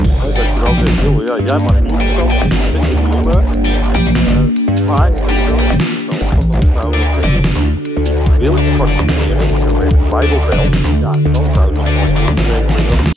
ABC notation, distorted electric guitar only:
X:1
M:4/4
L:1/16
Q:"Swing 16ths" 1/4=146
K:Gm
V:1 name="Distorted electric guitar"
z3 [Gdg] z2 [Gdg] z8 z | z3 [Gdg] z2 [Gdg] z8 z | z3 [Gdg] z2 [Gdg] z8 z | z3 [Gdg] z2 [Gdg] z8 z |
z3 [DAd] z2 [DAd] z8 z | z3 [DAd] z2 [DAd] z8 z | z3 [DAd] z2 [DAd] z8 z | z3 [DAd] z2 [DAd] z8 z |]